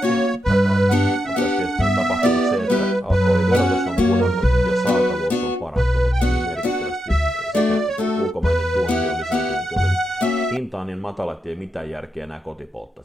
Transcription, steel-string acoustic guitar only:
0.02 A#3 C#4 F#4
0.91 B3 D4 G4
1.36 B3 D4 G4
2.23 B3 E4 G4
2.70 B3 E4 G4
3.55 B3 C#4 F#4
3.98 A#3 C#4 F#4
4.87 B3 D4 F#4
5.30 B3 D4 F#4
6.21 B3 D4 F#4
6.63 B3 D4 F#4
7.55 A3 D4 F#4
7.98 A3 D4 F#4
8.88 B3 E4 G4
9.32 B3 E4 G4
10.21 A#3 C#4 F#4

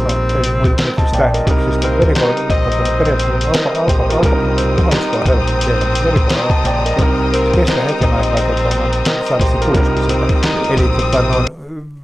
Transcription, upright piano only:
Already playing: C3 G3 D#4 F4 A#4
0.97 D#5 A5
1.14 D5 G5
1.33 A#4 D#5
1.45 C3 G3 D#4
1.51 A#4
3.54 A#4 D#5
3.89 G4 C5
4.10 F4 A#4
4.20 C3 G3 D4
4.26 A#4
4.30 D#4
6.49 D#5 A5
6.66 D5 G5
6.85 A#4 D#5
6.97 C3 G3 D#4
7.02 A#4
9.06 A#4 D#5
9.40 G4 C5
9.61 F4 A#4
9.71 C3 G3 D4
9.77 A#4
9.82 D#4

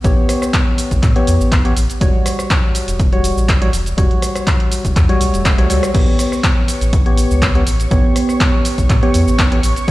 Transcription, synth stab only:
0.04 B3 G4 C#5
1.16 B3 G4 C#5
1.65 B3 G4 C#5
2.01 G3 F#4 C#5
3.12 G3 F#4 C#5
3.61 G3 F#4 C#5
3.97 G3 F#4 C#5
5.09 G3 F#4 C#5
5.58 G3 F#4 C#5
5.70 G3 F#4 C#5
5.94 B3 G4 C#5
7.06 B3 G4 C#5
7.55 B3 G4 C#5
7.91 B3 G4 C#5
9.03 B3 G4 C#5
9.52 B3 G4 C#5
9.88 G3

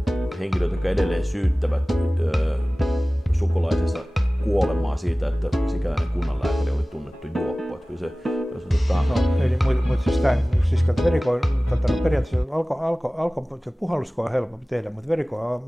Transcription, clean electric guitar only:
0.07 B3 D#4 A4
0.99 B3 D#4 A4
1.89 B3 E4 G#4
2.81 B3 E4 G#4
3.71 B3 D#4 G#4
4.63 B3 D#4 G#4
5.53 C#4 E4 G#4
6.44 C#4 E4 G#4
7.35 B3 D#4 A4
7.58 B3 D#4 A4
8.25 B3 D#4 A4
9.16 B3 E4 G#4
10.07 B3 E4 G#4
10.98 B3 D#4 G#4
11.89 B3 D#4 G#4

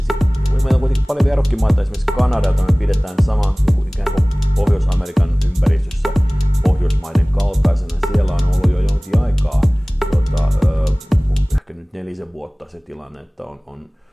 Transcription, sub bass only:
Already playing: D1
0.35 G1
0.70 G1
1.20 G1
1.59 G1
1.94 D1
2.33 G1
2.69 G1
3.18 G1
3.57 G1
3.93 D1
4.31 G1
4.67 G1
5.17 G1
5.55 G1
5.91 D1
6.30 G1
6.65 G1
7.15 G1
7.54 G1
7.89 D1
8.28 G1
8.64 G1
9.13 G1
9.52 G1
9.88 D1
10.26 G1
10.62 G1
11.12 G1
11.50 G1

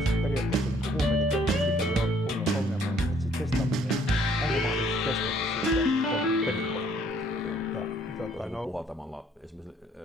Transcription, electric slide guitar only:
Already playing: A4
1.02 D5
1.33 G4
1.49 D5
1.82 A4
4.50 A4
5.66 E4
5.85 C4
6.04 D4
6.24 E4
6.42 A4

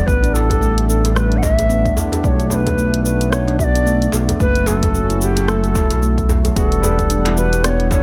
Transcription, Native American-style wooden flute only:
0.07 B4
0.34 A4
0.88 A4
1.15 B4 C#5
1.37 F#5
1.43 E5
2.24 D5
2.28 C#5
2.50 C#5
2.55 B4
3.04 B4
3.31 C#5
3.59 E5
3.64 D5
4.41 B4
4.67 A4
5.22 G4
5.49 A4
6.57 G#4
6.68 A4
7.37 B4
7.64 D5
7.69 C#5
7.91 C#5

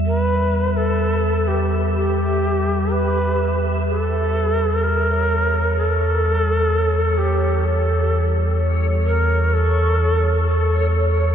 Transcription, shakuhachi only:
0.06 A#4
0.18 B4
0.77 A4
1.48 G4
1.96 G4
2.93 B4
3.87 G#4
3.98 A4
4.84 A#4
5.77 A4
7.18 G4
7.65 A4
9.06 A#4
9.53 A4
10.47 A4

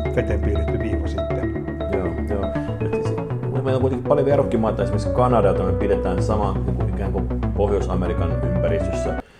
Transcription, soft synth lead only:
4.05 B4
4.31 C#5
4.80 D5
5.06 C#5
5.31 B4
8.06 C#5
8.31 D5
8.81 E5
9.05 F#5

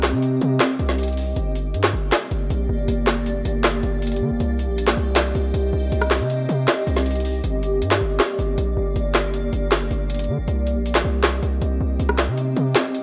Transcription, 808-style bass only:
Already playing: C2
0.13 C3
0.41 C3
0.79 C2
1.36 G1
1.74 G2
1.93 G1
2.31 G1
2.50 A#1
2.69 G1
2.88 G1
3.45 G1
3.83 G1
4.21 D3
4.31 G1
4.40 C2
4.69 A#1
4.97 C2
5.35 C2
5.54 C2
5.73 C2
5.92 C2
6.20 C3
6.49 C3
6.87 C2
7.44 G1
7.82 G2
8.01 G1
8.39 G1
8.58 A#1
8.77 G1
8.96 G1
9.53 G1
9.91 G1
10.29 D3
10.38 G1
10.48 C2
10.76 A#1
11.05 C2
11.43 C2
11.62 C2
11.81 C2
12.00 C2
12.28 C3
12.57 C3

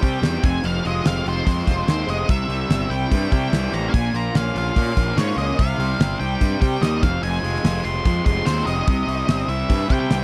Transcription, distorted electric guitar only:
Already playing: G3 C4
0.02 G4
0.22 C4
0.43 F2
0.64 F2
0.84 G#3
1.05 C4
1.26 F4
1.45 G#3
1.67 F4
1.87 C4
2.07 G#3
2.27 C3
2.49 G3
2.69 C4
2.90 E4
3.11 G3
3.32 E4
3.52 C4
3.73 G3
3.93 A#2
4.13 A#3
4.35 C#4
4.55 F4
4.75 A#3
4.96 F4
5.17 C#4
5.38 A#3
5.58 C3
5.79 G3
6.00 C4
6.20 G4
6.40 G3
6.61 G4
6.82 C4
7.03 F2
7.23 F2
7.43 G#3
7.64 C4
7.84 F4
8.06 G#3
8.26 F4
8.46 C4
8.67 G#3
8.87 C3
9.07 G3
9.28 C4
9.49 E4
9.69 G3
9.89 E4
10.10 C4

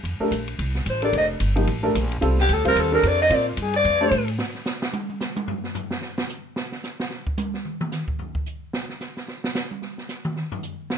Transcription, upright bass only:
0.03 F2
0.20 muted upright bass stroke
0.31 A#1
0.59 C2
0.86 A1
1.13 F1
1.40 G1
1.68 A1
1.95 A#1
2.22 C2
2.49 D2
2.75 D#2
3.03 F2
3.30 A#2
3.57 G2
3.84 F2
4.11 A2

